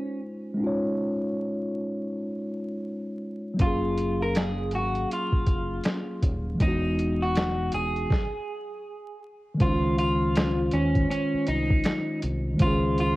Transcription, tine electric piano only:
0.00 0.53 G#3 medium
0.00 0.54 C#4 medium
0.00 0.56 D#4 medium
0.00 0.58 F4 medium
0.00 0.59 C5 medium
0.54 3.53 G#3 medium
0.54 3.54 C#4 medium
0.60 3.56 D#4 medium
0.60 3.58 F4 medium
0.67 3.59 C#5 medium
3.54 6.53 F#3 medium
3.54 6.54 A#3 medium
3.60 6.56 C#4 medium
3.60 6.58 F5 medium
3.67 6.59 G#4 medium
6.55 8.04 E3 medium
6.55 8.06 G#3 medium
6.61 8.07 B3 medium
6.61 8.09 D#4 medium
6.68 8.11 F#4 medium
9.54 12.53 D#3 medium
9.54 12.55 G#3 medium
9.60 12.58 C#4 medium
9.60 12.56 C5 medium
9.67 9.71 D#4 medium
9.74 12.63 F4 medium
12.54 13.16 D#3 medium
12.54 13.16 G#3 medium
12.61 13.16 C#4 medium
12.61 13.16 C5 medium
12.67 13.16 G#4 medium

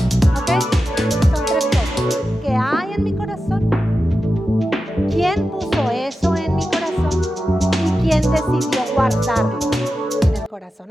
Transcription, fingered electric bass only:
0.11 0.20 B1 medium
0.48 0.59 B2 medium
0.98 1.09 A2 medium
1.11 1.21 A1 medium
1.97 2.08 B2 loud
2.22 2.33 A1 medium
2.47 2.58 A2 medium
2.97 3.09 G2 medium
3.11 3.20 G1 medium
3.47 3.59 A1 medium
3.61 3.94 A1 medium
3.97 4.08 E2 medium
4.11 4.20 A1 medium
4.22 4.34 A1 medium
4.47 4.58 A2 medium
4.97 5.08 G2 medium
5.11 5.20 G1 medium
5.36 5.45 G2 medium
5.61 muted fingered electric bass stroke soft
5.72 5.83 A2 medium
6.22 6.34 F#2 medium
6.47 6.58 F#1 medium
6.97 7.08 E2 medium
7.10 7.20 E2 medium
7.47 7.59 F#2 medium
7.60 7.94 F#2 medium
7.97 8.08 B1 medium
8.11 8.20 B1 medium
8.22 8.33 B1 medium
8.47 8.58 B2 medium
8.97 9.08 A2 medium
9.11 9.20 A1 medium
9.36 9.45 A2 medium
9.61 muted fingered electric bass stroke soft
9.72 9.83 B2 medium
10.22 10.33 A1 medium

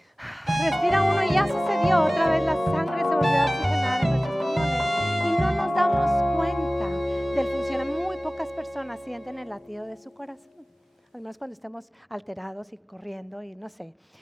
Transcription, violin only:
0.48 0.74 G#5 loud
0.72 0.88 F#5 medium
0.89 1.32 F5 medium
1.30 1.51 D#5 medium
1.49 1.71 C#5 medium
1.69 1.86 C5 medium
1.85 2.11 C#5 medium
2.09 2.28 D#5 medium
2.27 2.72 C#5 medium
3.23 3.48 A5 loud
3.47 3.65 G5 medium
3.64 4.06 F#5 loud
4.05 4.26 E5 medium
4.25 4.43 D5 medium
4.42 4.58 E5 medium
4.57 5.60 F5 loud
5.93 9.38 C#5 medium

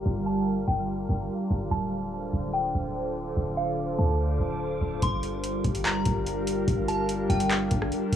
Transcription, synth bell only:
0.26 0.65 A5 medium
0.68 0.87 G5 medium
1.71 2.50 A5 medium
2.53 2.93 G5 medium
3.57 3.96 F5 medium
3.99 4.18 A5 medium
5.03 5.81 C6 loud
5.85 6.24 A#5 medium
6.88 7.27 A5 medium
7.30 7.49 G5 medium

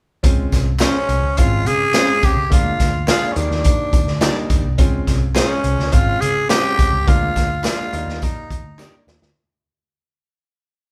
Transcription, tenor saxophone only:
0.81 1.40 C#4 medium
1.38 1.68 F4 medium
1.67 2.26 G#4 loud
2.25 2.52 G4 medium
2.53 3.05 F4 medium
3.10 3.34 F4 loud
3.32 3.39 C#4 medium
3.38 4.51 D4 medium
5.38 5.95 C#4 medium
5.93 6.22 F4 medium
6.21 6.49 G#4 loud
6.50 7.10 G4 loud
7.08 7.65 F4 medium
7.67 8.24 F4 loud
8.23 9.08 D#4 medium

